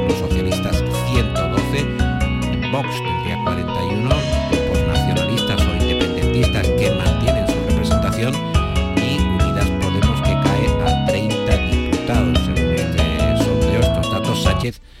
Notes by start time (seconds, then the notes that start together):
Already playing: F#2 B2 F#4 A#4
0.09 D#4 A#4, snare, closed hi-hat
0.30 F#2 F#3 F#4, kick, closed hi-hat
0.51 D#4 D#5, snare, closed hi-hat
0.72 B1 B2 A#4 B4, kick, closed hi-hat
0.94 F#4 C#5, closed hi-hat
1.15 B1 B2 C#4 F#4 G#4 D#5, kick, closed hi-hat
1.35 F#4 E5, closed hi-hat
1.57 C#4 B4, snare, closed hi-hat
1.78 G#3 F#4, closed hi-hat
1.99 B1 C#4 F#5, kick, closed hi-hat
2.20 B1 B2 G#4 C#5, kick, closed hi-hat
2.42 D#4 B4, closed hi-hat
2.53 F#4
2.62 B2 B3 F#4 A#4 D#5
2.84 D#4 B4
2.95 F#4
3.05 B3 A#4
3.26 G#3 F#4
3.47 B3 D#5
3.68 B2 A#4 B4
3.90 F#4 C#5
4.11 C#2 C#3 B3 D#4 B4 D#5, kick, crash
4.32 C#2 D#4 E5, kick, closed hi-hat
4.52 B3 B4, snare, closed hi-hat
4.74 G#1 G#3 D#4, kick, closed hi-hat
4.95 C#2 F#5, kick, closed hi-hat
5.16 C#5, closed hi-hat
5.37 G#2 G#4 B4, closed hi-hat
5.58 B1 B2 D#4 F#4 D#5, kick, closed hi-hat
5.62 G#4
5.80 B2 F#4 B4, kick, snare, closed hi-hat
6.01 D#4 A#4, snare, closed hi-hat
6.21 B2 F#3 F#4, kick, closed hi-hat
6.43 F#2 D#5, kick, closed hi-hat
6.64 A#1 B4, kick, closed hi-hat
6.83 B2 G#4 C#5, closed hi-hat
7.04 A1 A2 B3 E4 G#4 D#5, kick, closed hi-hat
7.26 A1 E4 E5, kick, closed hi-hat
7.48 B3 B4, snare, closed hi-hat
7.69 E2 A3 E4, kick, closed hi-hat
7.91 A1 E5, kick, closed hi-hat
8.12 C#5, closed hi-hat
8.33 E3 B4, closed hi-hat
8.54 F#1 F#3 E4 G#4 D#5, kick, closed hi-hat
8.76 F#2 G#4 C#5, kick, snare, closed hi-hat
8.97 E4 B4, snare, closed hi-hat
9.17 F#2 B3 G#4, kick, closed hi-hat
9.40 C#2 E5, kick, snare, closed hi-hat
9.61 F#2 B4, kick, snare, closed hi-hat
9.82 C#3 B4 C#5, closed hi-hat
10.02 C#2 C#3 B3 D#4 B4 D#5, kick, closed hi-hat
10.23 C#2 D#4 E5, kick, closed hi-hat
10.45 B3 B4, snare, closed hi-hat
10.66 G#1 G#3 D#4, kick, closed hi-hat
10.86 C#2 F#5, kick, closed hi-hat
11.08 C#5, closed hi-hat
11.29 G#2 G#4 B4, snare, closed hi-hat
11.50 B1 B2 D#4 F#4 G#4 D#5, kick, closed hi-hat
11.72 B2 F#4 B4, kick, snare, closed hi-hat
11.93 D#4 A#4, snare, closed hi-hat
12.14 B2 F#3 F#4, kick, closed hi-hat
12.35 F#2 C#3 D#5, kick, closed hi-hat
12.55 E2 B2 B4, kick, closed hi-hat
12.77 A#2 C#5, snare, closed hi-hat
12.98 A1 A2 B3 E4 G#4 D#5, kick, closed hi-hat
13.19 A1 E4 E5, kick, closed hi-hat
13.40 B3 B4, snare, closed hi-hat
13.61 E2 A3 E4, kick, snare, closed hi-hat
13.82 A1 E5, kick, closed hi-hat
14.03 C#5, closed hi-hat
14.23 E3 B4, snare, closed hi-hat
14.45 F#1 F#3 E4 G#4 C#5, kick, closed hi-hat